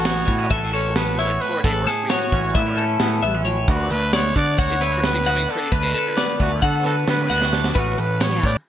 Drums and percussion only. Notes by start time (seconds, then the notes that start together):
0.05 snare, closed hi-hat
0.28 kick, closed hi-hat
0.51 kick, closed hi-hat
0.74 closed hi-hat
0.96 snare, closed hi-hat
1.19 snare, closed hi-hat
1.41 closed hi-hat
1.64 kick, closed hi-hat
1.87 snare, closed hi-hat
2.10 snare, closed hi-hat
2.32 kick, closed hi-hat
2.55 kick, snare, closed hi-hat
2.78 closed hi-hat
3.00 snare, closed hi-hat
3.23 closed hi-hat
3.46 closed hi-hat
3.68 kick, closed hi-hat
3.90 closed hi-hat
4.13 snare, closed hi-hat
4.36 kick, closed hi-hat
4.58 kick, snare, closed hi-hat
4.81 snare, closed hi-hat
5.04 snare, closed hi-hat
5.27 closed hi-hat
5.50 closed hi-hat
5.72 kick, closed hi-hat
5.95 closed hi-hat
6.18 snare, closed hi-hat
6.40 kick, closed hi-hat
6.63 kick, closed hi-hat
6.85 snare, closed hi-hat
7.08 snare, closed hi-hat
7.31 snare, closed hi-hat
7.42 snare
7.53 snare
7.64 snare
7.76 kick, closed hi-hat
7.98 closed hi-hat
8.21 snare, closed hi-hat
8.43 kick, closed hi-hat